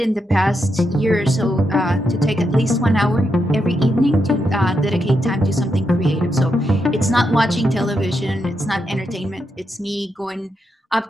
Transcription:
0.31 0.43 G2 medium
0.47 0.59 C3 medium
0.63 0.71 G2 medium
0.79 0.83 F3 loud
0.95 1.03 D3 medium
1.10 1.19 F3 medium
1.26 1.35 C3 loud
1.43 1.47 A#3 medium
1.58 1.66 G2 medium
1.74 1.79 D4 loud
1.90 1.98 G2 medium
2.06 2.14 A#2 medium
2.22 2.30 D3 medium
2.38 2.46 F3 medium
2.54 2.62 C3 loud
2.70 2.75 A#3 medium
2.86 2.98 G2 medium
3.02 3.14 C3 medium
3.18 3.26 G2 medium
3.34 3.39 F3 loud
3.50 3.58 D3 medium
3.66 3.74 F3 medium
3.82 3.90 C3 medium
3.98 4.03 A#3 medium
4.14 4.22 G2 loud
4.30 4.34 D4 medium
4.46 4.54 G2 medium
4.61 4.70 A#2 medium
4.77 4.86 D3 medium
4.93 5.02 F3 medium
5.09 5.18 C3 loud
5.25 5.30 A#3 medium
5.41 5.53 G2 medium
5.57 5.70 C3 medium
5.73 5.81 G2 medium
5.89 5.94 F3 loud
6.05 6.13 D3 medium
6.21 6.29 F3 medium
6.37 6.45 C3 loud
6.53 6.58 A#3 medium
6.69 6.77 G2 loud
6.85 6.90 D4 loud
7.01 7.09 G2 medium
7.17 7.25 A#2 medium
7.33 7.41 D3 medium
7.49 7.57 F3 medium
7.65 7.73 C3 loud
7.81 7.86 A#3 medium
7.97 8.09 G2 loud
8.13 8.25 C3 medium
8.28 8.37 G2 medium
8.44 8.49 F3 loud
8.60 8.69 D3 medium
8.76 8.85 F3 medium
8.92 9.01 C3 loud
9.08 9.13 A#3 medium
9.24 9.32 G2 loud
9.40 9.45 D4 medium
9.56 9.64 G2 medium
9.72 9.80 A#2 medium
9.88 9.96 D3 medium
10.04 10.12 F3 medium
10.20 10.28 C3 loud
10.36 10.41 A#3 medium

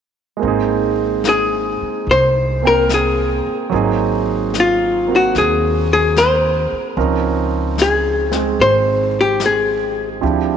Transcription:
0.37 3.69 G#3 soft
0.37 2.61 A#3 soft
0.41 1.77 G#1 medium
0.41 2.62 C4 soft
0.41 brush sweep soft
0.45 3.72 D#4 soft
0.45 3.73 G#4 soft
1.24 snare soft
1.24 hi-hat pedal soft
1.29 2.11 G#4 medium
1.81 muted upright bass stroke soft
2.07 3.42 C2 medium
2.07 brush sweep soft
2.11 2.67 C5 medium
2.62 3.69 A#3 soft
2.62 3.70 C4 soft
2.62 3.72 G5 soft
2.67 2.89 A#4 medium
2.89 snare soft
2.89 hi-hat pedal medium
2.94 3.57 G#4 medium
3.46 muted upright bass stroke soft
3.70 5.31 G#1 medium
3.70 6.96 F#3 soft
3.70 5.06 A#3 soft
3.70 5.07 C4 soft
3.70 6.97 D#4 soft
3.70 brush sweep soft
3.74 6.98 G#4 medium
4.54 snare soft
4.54 hi-hat pedal soft
4.60 5.15 F4 medium
5.08 6.97 A#3 soft
5.08 6.96 C4 soft
5.08 6.98 F#4 soft
5.16 5.38 F#4 medium
5.35 6.68 D#2 medium
5.35 5.92 G#4 medium
5.35 brush sweep soft
5.35 snare soft
5.93 6.18 G#4 medium
6.16 6.81 C5 medium
6.16 snare soft
6.16 hi-hat pedal soft
6.72 muted upright bass stroke soft
6.96 8.55 C#2 medium
6.96 10.20 F3 soft
6.96 8.30 C4 soft
6.96 10.23 C#4 soft
6.96 10.23 D#4 soft
6.96 10.23 A#4 soft
6.96 brush sweep soft
7.78 8.63 G#4 medium
7.78 snare soft
7.78 hi-hat pedal soft
8.31 10.23 G#3 soft
8.31 10.20 C4 soft
8.31 snare soft
8.59 10.18 G#1 medium
8.59 9.18 C5 medium
8.59 brush sweep soft
9.21 9.44 G4 medium
9.40 snare soft
9.40 hi-hat pedal soft
9.46 10.08 G#4 medium
10.21 10.57 D2 medium
10.21 10.57 F3 soft
10.21 10.57 C4 soft
10.21 10.57 D4 soft
10.21 10.57 E4 soft
10.21 10.57 G4 soft
10.21 brush sweep soft

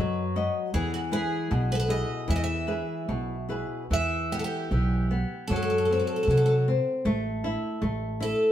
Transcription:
0.00 0.48 F#2 medium
0.00 0.73 F#3 medium
0.00 0.21 F#4 soft
0.00 0.21 B4 soft
0.00 0.33 B4 medium
0.00 0.21 D#5 soft
0.36 0.67 F#4 soft
0.36 0.67 B4 soft
0.36 0.67 D#5 medium
0.74 1.24 E2 medium
0.74 1.49 E3 medium
0.74 0.93 G#4 medium
0.94 0.99 F#4 medium
1.12 1.74 E4 soft
1.12 1.74 G#4 soft
1.12 1.72 G#4 medium
1.12 1.74 B4 soft
1.51 2.02 B1 loud
1.51 2.26 B2 medium
1.72 1.80 A4 medium
1.72 1.74 B4 medium
1.80 1.89 B4 medium
1.88 2.52 E4 soft
1.88 2.53 G#4 soft
1.88 2.53 B4 medium
1.88 2.30 D#5 medium
2.28 2.81 E2 medium
2.28 3.06 E3 medium
2.28 2.35 E5 medium
2.36 2.43 D#5 medium
2.44 3.47 E5 medium
2.67 3.33 E4 soft
2.67 3.33 G#4 soft
2.67 3.33 B4 soft
3.09 3.62 B1 medium
3.09 3.88 B2 medium
3.49 3.82 E4 soft
3.49 3.82 G#4 soft
3.49 3.83 B4 soft
3.91 4.43 E2 medium
3.91 4.70 E3 medium
3.91 4.34 E5 medium
4.32 4.70 B3 soft
4.32 4.39 G4 medium
4.39 4.44 A4 medium
4.44 5.53 G4 medium
4.71 5.22 B1 medium
4.71 5.10 E3 soft
5.11 5.49 B3 soft
5.48 6.01 F#2 medium
5.48 6.28 F#3 medium
5.48 5.55 A4 medium
5.56 5.61 A4 medium
5.63 5.69 A4 medium
5.70 5.77 A4 medium
5.78 5.84 A4 medium
5.85 5.91 A4 soft
5.91 6.28 C4 medium
5.91 5.98 A4 medium
6.00 6.06 A4 soft
6.07 6.15 A4 medium
6.16 6.22 A4 soft
6.23 6.29 A4 medium
6.27 6.78 C3 medium
6.27 6.67 F#3 medium
6.27 6.36 A4 medium
6.37 6.45 A4 medium
6.46 6.53 A4 medium
6.68 7.05 C4 medium
7.05 7.55 A1 loud
7.05 7.80 A3 medium
7.44 7.81 E4 medium
7.82 8.32 A1 medium
7.82 8.19 A3 medium
8.20 8.51 E4 medium
8.20 8.51 A4 medium

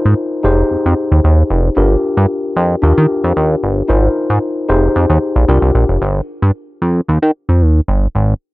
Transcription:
0.00 0.42 D#4 medium
0.00 0.44 F4 medium
0.00 0.44 A#4 medium
0.00 0.44 C5 medium
0.06 0.14 G#2 loud
0.43 0.64 F1 loud
0.43 1.74 D#4 medium
0.43 1.74 G4 medium
0.43 1.74 G#4 medium
0.43 1.75 C5 medium
0.71 0.77 F2 soft
0.86 0.94 F2 loud
1.12 1.21 D#2 medium
1.24 1.43 D#2 loud
1.50 1.70 F1 loud
1.76 1.96 G1 loud
1.76 2.81 D4 medium
1.76 2.81 F4 medium
1.76 2.81 G4 medium
1.76 2.82 A#4 medium
2.17 2.26 G2 loud
2.56 2.76 F2 loud
2.82 2.93 D#2 loud
2.82 3.87 D4 medium
2.82 3.87 F4 medium
2.82 3.87 G4 medium
2.82 3.88 A#4 medium
2.98 3.07 D#3 loud
3.24 3.33 F2 loud
3.37 3.56 D#2 loud
3.63 3.83 G1 medium
3.88 4.09 G#1 loud
3.88 4.67 D#4 medium
3.88 4.69 F4 medium
3.88 4.69 A#4 medium
3.88 4.68 C5 medium
4.30 4.39 G#2 loud
4.69 4.89 F1 loud
4.69 5.48 D#4 medium
4.69 5.48 G4 medium
4.69 5.49 G#4 medium
4.69 5.49 C5 medium
4.96 5.06 F2 loud
5.10 5.19 D#2 loud
5.36 5.45 A#1 medium
5.48 5.59 C2 loud
5.48 6.02 D4 medium
5.48 6.02 F4 medium
5.48 6.02 G4 medium
5.48 6.02 A#4 medium
5.62 5.71 C2 medium
5.75 5.85 A#1 medium
5.89 5.98 F1 medium
6.02 6.21 G1 loud
6.42 6.51 G2 medium
6.82 7.01 F2 medium
7.08 7.19 D#2 loud
7.22 7.31 D#3 loud
7.49 7.63 F2 medium
7.62 7.81 D#2 medium
7.88 8.07 G1 loud
8.15 8.34 G#1 loud

